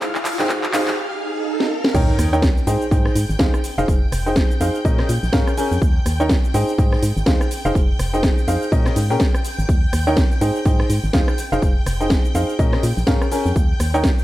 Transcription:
Already playing: F5 F6, riser
0.01 kick, clap, closed hi-hat, cabasa
0.15 clap, cabasa
0.25 snare, clap, closed hi-hat, open hi-hat, cabasa
0.32 snare, closed hi-hat
0.39 D#4 G#4 C5 G5, snare, clap, closed hi-hat, cabasa
0.44 snare, closed hi-hat
0.49 kick, snare, clap, cabasa
0.63 clap, cabasa
0.73 D#4 G#4 C5 F5, clap, closed hi-hat, open hi-hat, cabasa
0.88 clap, closed hi-hat, cabasa
0.98 swell
1.60 snare
1.84 snare
1.95 D#2 D#4 A#4 C#5 G5 G6, kick, closed hi-hat, crash, sub drop, cabasa
2.19 D#2, cross-stick, closed hi-hat, open hi-hat, cabasa
2.33 D#4 A#4 C#5 G5, cabasa
2.42 kick, snare, closed hi-hat, cabasa
2.57 snare, cabasa
2.67 G#2 D#4 G#4 C5 G5, closed hi-hat, open hi-hat, cabasa
2.82 cabasa
2.91 G#2 D#4 G#4 C5 G5, kick, closed hi-hat, cabasa
3.05 cross-stick, snare
3.15 G#2, closed hi-hat, open hi-hat, cabasa
3.30 G#1, snare, cabasa
3.39 D#2 D#4 G#4 C5 F5, kick, snare, closed hi-hat, cabasa
3.54 cross-stick, cabasa
3.64 snare, closed hi-hat, open hi-hat, cabasa
3.78 F1 D#4 G#4 C5 F5, cabasa
3.88 F1, kick, closed hi-hat, cabasa
4.12 F1, cross-stick, closed hi-hat, open hi-hat, cabasa
4.26 D#4 G#4 C5 G5, cabasa
4.36 kick, snare, closed hi-hat, cabasa
4.51 cabasa
4.61 F2 D#4 G#4 C5 F5, closed hi-hat, open hi-hat, cabasa
4.75 closed hi-hat, cabasa
4.85 A#2 C#4 G#4 A#4 D#5, kick, closed hi-hat, cabasa
4.98 cross-stick, snare
5.09 A#2, closed hi-hat, open hi-hat, cabasa
5.23 A#1, snare, cabasa
5.33 G#2 C#4 G#4 A#4 F5, kick, snare, closed hi-hat, cabasa
5.47 cross-stick, cabasa
5.58 C#4 G#4 A#4 G#5, open hi-hat, cabasa
5.72 F2, cabasa
5.82 D#2, kick, closed hi-hat, cabasa
6.06 D#2, cross-stick, closed hi-hat, open hi-hat, cabasa
6.20 D#4 A#4 C#5 G5, cabasa
6.29 kick, snare, closed hi-hat, cabasa
6.44 snare, cabasa
6.54 G#2 D#4 G#4 C5 G5, closed hi-hat, open hi-hat, cabasa
6.69 cabasa
6.78 G#2 D#4 G#4 C5 G5, kick, closed hi-hat, cabasa
6.92 cross-stick, snare
7.02 G#2, closed hi-hat, open hi-hat, cabasa
7.16 G#1, snare, cabasa
7.26 D#2 D#4 G#4 C5 F5, kick, snare, closed hi-hat, cabasa
7.41 cross-stick, cabasa
7.51 snare, closed hi-hat, open hi-hat, cabasa
7.65 F1 D#4 G#4 C5 F5, cabasa
7.75 F1, kick, closed hi-hat, cabasa
7.99 F1, cross-stick, closed hi-hat, open hi-hat, cabasa
8.14 D#4 G#4 C5 G5, cabasa
8.23 kick, snare, closed hi-hat, cabasa
8.38 cabasa
8.48 F2 D#4 G#4 C5 F5, closed hi-hat, open hi-hat, cabasa
8.62 closed hi-hat, cabasa
8.72 A#2 C#4 G#4 A#4 D#5, kick, closed hi-hat, cabasa
8.86 cross-stick, snare, cabasa
8.96 G#2, closed hi-hat, open hi-hat, cabasa
9.10 A#2 C#4 G#4 A#4 G5, snare, cabasa
9.20 kick, snare, closed hi-hat, cabasa
9.35 cross-stick, cabasa
9.45 open hi-hat, cabasa
9.59 G#1, cabasa
9.69 D#2, kick, closed hi-hat, cabasa
9.93 D#2, cross-stick, closed hi-hat, open hi-hat, cabasa
10.07 D#4 A#4 C#5 G5, cabasa
10.17 kick, snare, closed hi-hat, cabasa
10.32 snare, cabasa
10.41 G#2 D#4 G#4 C5 G5, closed hi-hat, open hi-hat, cabasa
10.56 cabasa
10.65 G#2 D#4 G#4 C5 G5, kick, closed hi-hat, cabasa
10.80 cross-stick, snare
10.90 G#2, closed hi-hat, open hi-hat, cabasa
11.04 G#1, snare, cabasa
11.13 D#2 D#4 G#4 C5 F5, kick, snare, closed hi-hat, cabasa
11.28 cross-stick, cabasa
11.38 snare, closed hi-hat, open hi-hat, cabasa
11.52 F1 D#4 G#4 C5 F5, cabasa
11.62 F1, kick, closed hi-hat, cabasa
11.86 F1, cross-stick, closed hi-hat, open hi-hat, cabasa
12.01 D#4 G#4 C5 G5, cabasa
12.10 kick, snare, closed hi-hat, cabasa
12.25 cabasa
12.34 F2 D#4 G#4 C5 F5, closed hi-hat, open hi-hat, cabasa
12.49 closed hi-hat, cabasa
12.59 A#2 C#4 G#4 A#4 D#5, kick, closed hi-hat, cabasa
12.73 cross-stick, snare
12.83 A#2, closed hi-hat, open hi-hat, cabasa
12.97 A#1, snare, cabasa
13.07 G#2 C#4 G#4 A#4 F5, kick, snare, closed hi-hat, cabasa
13.22 cross-stick, cabasa
13.32 C#4 G#4 A#4 G#5, open hi-hat, cabasa
13.46 F2, cabasa
13.56 D#2, kick, closed hi-hat, cabasa
13.79 D#2, cross-stick, closed hi-hat, open hi-hat, cabasa
13.94 D#4 A#4 C#5 G5, cabasa
14.04 kick, snare, closed hi-hat, cabasa
14.19 snare, cabasa

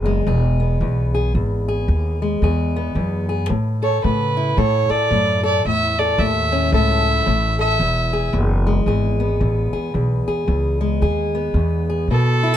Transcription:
Already playing: F#1 E2 B3 G#4
0.06 G#3
0.27 E1 E2 G#4
0.60 B3
0.81 B1 E2
1.14 G#4
1.34 G#1 E2
1.68 G#4
1.88 D#2
2.22 G#3
2.42 E2 G#4
2.76 B3
2.95 E2 F#2
3.29 G#4
3.49 A2
3.83 A4 C#5
4.04 A2 C#3 B4
4.37 E4
4.57 A2 A4 C#5
4.89 A4 D5, muted upright bass stroke
5.10 F#2 A2
5.43 A4 D5
5.65 E2 A2 E5
5.99 A4 D5
6.18 D#2 A2 E5
6.52 C#4
6.72 C#2 A2 A4 E5
7.06 E4
7.26 A1 A2
7.59 A4 E5
7.79 E1 E2
8.13 G#4
8.33 F#1 E2
8.67 G#3
8.86 G#1 E2 G#4
9.20 B3
9.40 A1 E2
9.73 G#4, muted upright bass stroke
9.94 B1 E2
10.27 G#4, muted upright bass stroke
10.47 C#2 E2
10.81 G#3
11.02 D#2 G#4
11.35 B3
11.54 E2
11.90 G#4
12.08 B2 A4
12.43 E4

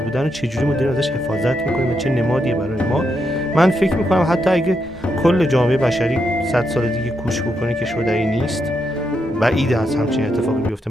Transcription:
Already playing: D2 D3 D5
0.01 frame drum
0.20 frame drum
0.39 frame drum
0.55 D2 D3 D5, frame drum
0.74 C5, frame drum
0.92 D3 D5
1.13 frame drum
1.30 E3 E5, frame drum
1.66 F3 F5, frame drum
1.85 E3 E5, frame drum
2.02 D3 D5
2.24 frame drum
2.42 E3, frame drum
2.78 D3 D5, frame drum
2.96 C3 C5, frame drum
3.16 D3 D5
3.36 frame drum
3.53 E3 E5, frame drum
3.72 E3
3.90 D3 D5, frame drum
3.97 E5
4.05 D3 D5
4.28 E3 E5
4.66 frame drum
4.86 frame drum
5.03 D2 D3 D5, frame drum
5.24 C5
5.42 D3 D5
5.60 frame drum
5.79 E3 E5, frame drum
6.15 F3 F5, frame drum
6.33 E3, frame drum
6.45 E5
6.50 D3 D5
6.71 frame drum
6.90 frame drum
7.26 D3 D5, frame drum
7.47 frame drum
7.56 D5
7.83 E5, frame drum
7.89 E3 F5
7.96 E5
8.01 F3 F5, frame drum
8.21 E3 E5
8.32 E3
8.38 D3 D5, frame drum
8.59 frame drum
8.95 D3 D4, frame drum
9.14 E2 E4
9.33 F2 F4
9.44 F4
9.50 D2 E2 E4, frame drum
9.83 E4
9.88 D3 D4, frame drum
10.06 C3 C4, frame drum
10.26 A#2 A#4, frame drum
10.44 C3 C4, frame drum
10.63 D3 D4, frame drum

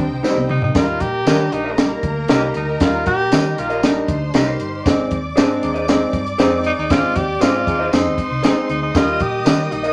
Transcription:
Already playing: D#4 C5 G5
0.11 C2
0.23 G3 C4 D#4 G4 C5, muted picked electric bass stroke, snare, tambourine
0.36 C2, high tom
0.49 C3 D#4, mid tom
0.62 D#4, floor tom
0.75 D#2 G3 A#3 D#4 F4 A#4 A#5, kick, snare, closed hi-hat, tambourine
1.00 A#2 G4, kick, closed hi-hat
1.26 D#3 G3 A#3 D4 G4 A#4 D#5, snare, closed hi-hat, tambourine
1.52 A#1 A#3 D#4 G4, closed hi-hat
1.64 G4 A#4 D#5
1.71 A3
1.78 G3 A#3 D#4 G4, snare, closed hi-hat, tambourine
2.03 D2, kick, closed hi-hat
2.28 C2 G3 A#3 D#4 G4 A#4 D#5, snare, closed hi-hat, tambourine
2.54 D2 D#4, closed hi-hat
2.69 D#4
2.80 D#2 G3 A#3 D#4 F4, kick, snare, closed hi-hat, tambourine
3.06 A#2 G4, kick, closed hi-hat
3.31 D#3 G3 A#3 D#4 G4 A#4 D#5, snare, closed hi-hat, tambourine
3.58 A#1 D#4 F4 G4 A#4, closed hi-hat
3.70 G4 A#4 D#5, closed hi-hat
3.83 G3 A#3 D4 D#4 G4 A#4, snare, closed hi-hat, tambourine
4.08 D2 C5 C6, kick, closed hi-hat
4.34 C2 G3 A#3 D#4 G4 A#4 D#5, snare, closed hi-hat, tambourine
4.59 G1, closed hi-hat
4.85 G#1 G#3 C4 D#4 D5 D6, kick, snare, closed hi-hat, tambourine
5.11 D#2, kick, closed hi-hat
5.36 G#2 G#3 C4 D4 G#4 C5 D#5, snare, closed hi-hat, tambourine
5.62 D#2 C4 D#4 G#4, closed hi-hat
5.74 G#4 C5 D#5, closed hi-hat
5.88 G#3 C4 D#4 G#4, snare, closed hi-hat, tambourine
6.13 G2, kick, closed hi-hat
6.27 closed hi-hat
6.38 F2 G#3 C4 D#4 G#4 C5 D#5, snare, closed hi-hat, tambourine
6.64 D#4, closed hi-hat
6.78 D#2 D#4
6.90 G#1 G#3 C4 D#4 F4, kick, snare, closed hi-hat, tambourine
7.16 D#2 G4, kick, closed hi-hat
7.40 G#2 G#3 C4 F4 G#4 C5 D#5, snare, closed hi-hat, tambourine
7.66 D#2 C4 D#4 G#4, kick, closed hi-hat
7.79 G#4 C5 D#5
7.92 F2 G#3 C4 D#4 G#4 C5 C6, snare, closed hi-hat, tambourine
8.05 D#2
8.18 kick, closed hi-hat
8.31 C2
8.43 G#1 G#3 C4 D#4 G#4 C5 D#5, snare, closed hi-hat, tambourine
8.69 D2 D#4, closed hi-hat
8.83 D#4
8.94 D#2 D#3 G3 A#3 D#4 F4 G4 D#5 D#6, kick, snare, closed hi-hat, tambourine
9.20 A#2 G4, kick, closed hi-hat
9.45 D#3 G3 A#3 D#4 G4 A#4 D#5, snare, closed hi-hat, tambourine
9.71 A#1 A#3 D#4 G4, closed hi-hat
9.83 G4 A#4 D#5, closed hi-hat

